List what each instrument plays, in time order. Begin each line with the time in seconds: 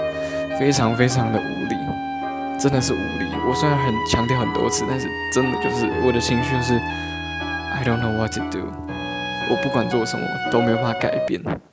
Already playing: harp D#2 C#4 F4 G4 D#5, violin D#5
0.50 violin G5
0.81 violin F5
1.08 harp C#4 F4 G4 D#5, violin G5
1.37 violin G#5
1.67 violin G5
2.21 harp C#4 F4 G4 D#5
2.77 harp E2, violin G#5
3.32 harp D4 E4 G#4 F#5, violin B5
4.40 harp D4 E4 G#4 F#5
4.92 violin A#5
5.41 harp D4 E4 G#4 F#5
5.90 harp E2, violin A5
6.39 harp D4 E4 F#4 E5
6.90 violin G#5
7.39 harp D4 E4 F#4 E5
7.92 violin F#5
8.39 harp D4 E4 F#4 E5
8.88 harp B1, violin G#5
9.40 harp B3 D#4 F#4 C#5
9.91 violin F#5
10.44 harp B3 D#4 F#4 C#5
10.99 harp B1, violin D#5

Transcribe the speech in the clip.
非常非常的无力，真的是无力。我虽然很强调很多次，但是真的就是我的情绪就是 I don't know what to do。我不管做什么都没有办法改变，